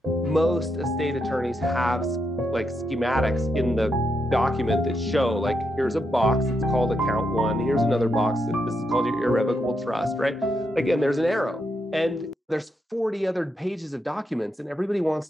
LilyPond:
<<
  \new Staff \with { instrumentName = "Grand piano" } { \time 4/4 \key f \minor \tempo 4 = 78 << { c''8 ees''8 aes''8 g''8 f''8 ees''8 des''8. r16 | c''8 ees''8 aes''8 g''8 f''4 g''8. r16 | e''8 g''8 c'''8 bes''8 f''8 aes''8 d'''8 c'''8 | c''8 ees''8 f''8 e''2 r8 | } \\ { aes'2 des''2 | bes'2 aes'2 | g'2 d''2 | gis'4. g'2 r8 | } >> }
  \new Staff \with { instrumentName = "Grand piano" } { \clef bass \time 4/4 \key f \minor f,8 aes8 c8 aes8 f,8 f'8 c8 f'8 | ees,8 g8 bes,8 g8 f,8 aes8 c8 aes8 | c,8 e8 g,8 e8 bes,8 d'8 f8 d'8 | c8 gis8 c8 gis8 c8 e'8 g8 e'8 | }
>>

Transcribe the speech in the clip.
Most estate attorneys have like schematics in the document that show like here's a box it's called account one here's another box that this is called your irrevocable trust right like and there's an arrow and there's 40 other pages of documents and everybody wants